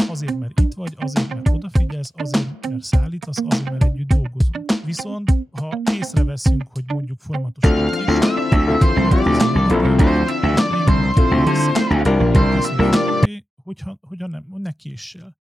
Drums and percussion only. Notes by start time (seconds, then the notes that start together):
0.00 snare
0.28 closed hi-hat
0.58 kick, closed hi-hat
0.87 closed hi-hat
1.16 snare, clap, closed hi-hat
1.46 kick, closed hi-hat
1.75 kick, closed hi-hat
2.05 closed hi-hat
2.34 snare, clap, closed hi-hat
2.64 closed hi-hat
2.93 kick, closed hi-hat
3.22 closed hi-hat
3.52 snare, clap, closed hi-hat
3.81 kick, closed hi-hat
4.11 kick, closed hi-hat
4.40 kick, closed hi-hat
4.69 snare, clap, closed hi-hat
4.99 closed hi-hat
5.28 kick, closed hi-hat
5.58 closed hi-hat
5.87 snare, clap, closed hi-hat
6.17 kick, closed hi-hat
6.46 kick, closed hi-hat
6.76 closed hi-hat
7.64 kick, closed hi-hat
7.93 closed hi-hat
8.22 snare, clap, closed hi-hat
8.52 kick, closed hi-hat
8.81 kick, closed hi-hat
9.11 kick, closed hi-hat
9.40 snare, clap, closed hi-hat
9.70 closed hi-hat
9.99 kick, closed hi-hat
10.28 closed hi-hat
10.58 snare, clap, closed hi-hat
10.87 kick, closed hi-hat
11.17 kick, closed hi-hat
11.47 closed hi-hat
11.76 snare, clap, closed hi-hat
12.05 closed hi-hat
12.35 kick, closed hi-hat
12.64 closed hi-hat
12.93 snare, clap, closed hi-hat